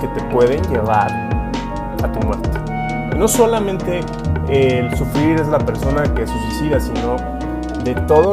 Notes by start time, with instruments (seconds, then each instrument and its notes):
Already playing: 808-style bass F#1, tine electric piano F#3 A#3 A#5, accordion F#3 C#4 G#4 A#4
0.19 string section A#1 G#2 C#3, tine electric piano A#3, closed hi-hat
0.41 closed hi-hat
0.47 closed hi-hat
0.53 808-style bass A#1, closed hi-hat
0.58 closed hi-hat
0.64 tine electric piano F#3, closed hi-hat
0.69 808-style bass F#1
0.75 cross-stick
0.86 flute G#5, closed hi-hat
0.94 closed hi-hat
1.01 closed hi-hat
1.09 tine electric piano A#3, closed hi-hat
1.31 808-style bass F#1, kick
1.54 tine electric piano A#5, snare, closed hi-hat
1.76 closed hi-hat
1.99 808-style bass F#1, tine electric piano A#3, kick, closed hi-hat
2.22 808-style bass F#1, kick, closed hi-hat
2.33 closed hi-hat
2.44 808-style bass D#1, tine electric piano D#3, accordion D#3 D#4 F#4, kick, closed hi-hat
2.55 cross-stick
2.67 flute F#5, closed hi-hat
2.89 tine electric piano A#3, closed hi-hat
3.12 808-style bass D#1, kick, cross-stick
3.34 tine electric piano A#5, snare, closed hi-hat
3.57 string section A#1 F#2 D#3, closed hi-hat
3.79 808-style bass F#1, string section A#1 F#2 D#3, tine electric piano A#3, closed hi-hat
4.02 closed hi-hat
4.08 closed hi-hat
4.13 closed hi-hat
4.19 closed hi-hat
4.25 tine electric piano D#3, closed hi-hat
4.36 cross-stick
4.47 flute F5, closed hi-hat
4.55 closed hi-hat
4.62 closed hi-hat
4.70 tine electric piano A#3, closed hi-hat
4.92 808-style bass D#1, kick, cross-stick
5.15 tine electric piano A#5, snare, closed hi-hat
5.37 closed hi-hat
5.60 808-style bass A#1, tine electric piano A#3, kick, closed hi-hat
5.68 closed hi-hat
5.75 closed hi-hat
5.82 808-style bass C#1, flute D#5, kick, closed hi-hat, open hi-hat
5.90 closed hi-hat
5.98 closed hi-hat
6.05 808-style bass B1, tine electric piano B3, accordion B3 F#4 D#5 F#5, kick, closed hi-hat
6.16 cross-stick
6.28 flute A#5, closed hi-hat
6.50 tine electric piano D#4, closed hi-hat
6.73 808-style bass B1, kick, cross-stick
6.95 tine electric piano F#5, snare, closed hi-hat
7.18 string section B1 F#2 D#3, closed hi-hat
7.40 string section B1 F#2 D#3, tine electric piano D#4, closed hi-hat
7.63 closed hi-hat
7.69 closed hi-hat
7.74 808-style bass D#2, closed hi-hat
7.80 closed hi-hat
7.86 tine electric piano B3, closed hi-hat
7.91 808-style bass B1
7.97 cross-stick
8.08 flute G#5, closed hi-hat
8.16 closed hi-hat